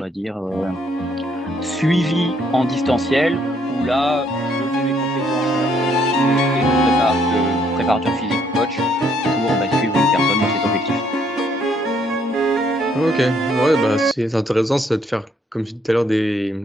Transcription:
0.51 F2 A#3 C#4 A#4
0.63 C#4
0.76 F4
0.87 C#4
0.99 F2 A#3
1.11 C#4
1.23 F4
1.35 C#4
1.46 F2 A3 D#4 A4
1.58 C4
1.70 D#4
1.82 F4
1.93 C2 D#4
2.04 C4
2.16 A3
2.28 C4
2.38 A#2 A#3 C#4 A#4
2.50 C#4
2.63 F4
2.74 C#4
2.86 F2 A#3
2.98 C#4
3.10 F4
3.21 C#4
3.33 A#2 A#3
3.45 C#4
3.55 F4 F5
3.68 C#4
3.80 F2 A#3
3.93 C#4
4.03 F4 G#5
4.18 C#4
4.27 A#2 C#4 C#5 A#5
4.50 C#6
4.73 C#3 G#5
4.97 A#5
5.20 C3 D#4 C5 A5
5.44 F5
5.68 F4 A4
5.90 A5
6.13 C#3 C#4 F4 A#5
6.38 C#6
6.61 D#2 C4 F#4 G#5
7.09 F2 C4 A4 A5
7.33 F5
7.82 G#5
8.06 A#2 C#4 A#4 A#5
8.30 A#2 C#4 A#4 C#6
8.54 A#2 C#4 A#4 G#5
8.77 A#2 C#4 A#4 A#5
9.01 C3 D#4 A4 A5
9.24 C3 D#4 A4 F5
9.48 C3 D#4 A4
9.71 C3 D#4 A4 A5
9.94 C#3 C#4 F4 A#5
10.17 C#3 C#4 F4 C#6
10.41 A2 D#4 F4 F5
10.64 A2 D#4 F4
10.88 A#2 C#4 F4 C#5
11.12 C#4 F4
11.36 C#4 A#4
11.61 C#4 G#4
11.85 A#3 A#4 C#5 A#5
12.09 C#5
12.32 C#4 G#4 F5 A#5
12.56 A#4
12.79 C4 A4 D#5 A5
13.03 F4
13.26 F5
13.49 A4 D#5
13.73 C#4 A#4 C#5 F5
13.97 C#5

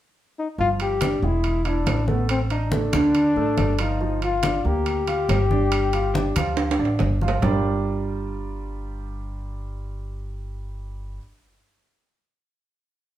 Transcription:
0.39 D#4
0.58 G1 F3 F4, high conga
0.80 G4, high conga, high timbale
1.01 D4 D5, high conga, high timbale, low timbale
1.22 E1 G#3 E4 G#4, high conga
1.44 high conga, high timbale
1.65 D4 E4 E5, high conga, high timbale
1.86 A1, high conga, high timbale, low timbale
2.08 A3 B3 A4, high conga
2.29 C4, high conga, high timbale
2.50 D4 D#4 D#5, high conga, high timbale
2.72 A3 A4, high conga, low timbale
2.93 D2 D3 D4, high conga, high timbale
3.15 high conga, high timbale
3.36 A1 A3 A4, high conga
3.57 G1, high conga, high timbale, low timbale
3.79 F3 D#4 F4, high timbale
4.01 F3 F4, high conga
4.22 F4, high conga, high timbale
4.43 D4 D5, high conga, high timbale, low timbale
4.65 D2 A#3 G4 A#4, high conga
4.86 high conga, high timbale
5.07 F4 F5, high conga, high timbale
5.29 G1, high conga, high timbale, low timbale
5.51 D4 D5, high conga
5.72 high conga, high timbale
5.93 F4 F5, high conga, high timbale
6.14 D4 D5, high conga, low timbale
6.36 D2 F3 F4, high conga, high timbale
6.57 high conga, high timbale
6.71 high timbale
6.79 A1 D4 D5, high conga
6.85 high timbale
6.99 G1, high conga, low timbale
7.21 F3 F4, high conga
7.28 low timbale
7.42 G1 G3 D4 F4 G4 A#4 D5, low conga, low timbale

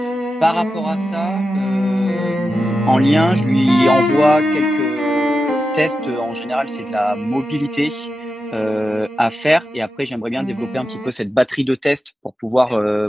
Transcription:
Already playing: B3
0.41 A3
0.83 G3
2.08 F3
2.49 A#2 G#3
3.68 F4
4.09 D#4
4.98 D4
5.48 C4
6.02 A#3
10.37 G3
10.58 A#3
10.80 A3
11.04 A#3

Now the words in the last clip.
Par rapport à ça, euh, en lien, je lui envoie quelques tests. En général, c'est de la mobilité euh, à faire. Et après, j'aimerais bien développer un petit peu cette batterie de tests pour pouvoir euh,